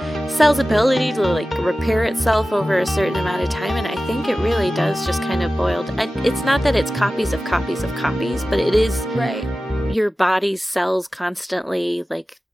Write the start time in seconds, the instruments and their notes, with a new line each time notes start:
Already playing: string machine D#3 D#4 G4, analog polysynth A#3 D#4 G4 A#4, synth arpeggio sound D4, clean electric guitar D#5
0.01 analog synth bass D#2
0.15 analog synth bass D#2, synth arpeggio sound G4
0.42 analog synth bass D#2, synth arpeggio sound A#4
0.56 analog synth bass D#2
0.69 analog synth bass D#2, synth arpeggio sound D#3
0.97 analog synth bass D#3, synth arpeggio sound D4, clean electric guitar G4
1.24 analog synth bass D#2, clean electric guitar A#4
1.51 analog synth bass D2, synth arpeggio sound A#4, clean electric guitar A#4
1.78 analog synth bass D#2, string machine D#3 A#3 G4, analog polysynth A#3 D#4 G4
1.92 analog synth bass D#2
2.19 analog synth bass D#2
2.33 analog synth bass D#2, clean electric guitar A4
2.60 analog synth bass D#3
2.88 analog synth bass D#2, clean electric guitar G4
3.15 analog synth bass D#2, clean electric guitar A#4
3.42 analog synth bass D2
3.69 analog synth bass D#2, clean electric guitar G4
3.97 analog synth bass D#2, clean electric guitar A#4
4.10 analog synth bass D#2
4.24 clean electric guitar G#4
4.38 analog synth bass D#2
4.51 analog synth bass D#2, clean electric guitar G#4
4.78 analog synth bass D#3, clean electric guitar G4
5.06 analog synth bass D#2, clean electric guitar G4
5.33 analog synth bass D#2
5.47 analog synth bass D#2
5.60 analog synth bass D2
5.88 analog synth bass C2
6.15 analog synth bass C2, string machine C3 D#4, analog polysynth C4 D#4 G4 A#4
6.29 analog synth bass C2
6.56 analog synth bass C2
6.69 analog synth bass C2
6.97 analog synth bass C3
7.24 analog synth bass C2
7.51 analog synth bass C2
7.78 analog synth bass A#1
8.06 analog synth bass C2
8.33 analog synth bass C2
8.47 analog synth bass C2
8.74 analog synth bass C2
8.88 analog synth bass C2
9.15 analog synth bass C3
9.42 analog synth bass C2
9.69 analog synth bass C2
9.83 analog synth bass C2